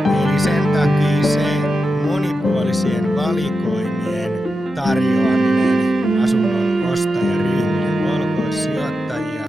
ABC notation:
X:1
M:6/8
L:1/16
Q:3/8=51
K:Dphr
V:1 name="Viola"
A, D G A G D A, D G A G D | A, C F A F C A, C F A F C | G6 F6- | F6 E2 C2 D2 |]
V:2 name="Upright piano"
g6 d6 | c6 z6 | z12 | z12 |]
V:3 name="Upright piano"
G,,2 A,2 D,2 A,2 d2 D2 | G,,2 A,2 F,2 A,2 c2 F2 | G,,2 A,2 F2 A,2 d2 F2 | G,,2 A,2 E2 A,2 c2 E2 |]
V:4 name="Cello" clef=bass
D,12 | F,8- F,3 z | C6 A,2 G,2 F,2 | E,8- E,2 z2 |]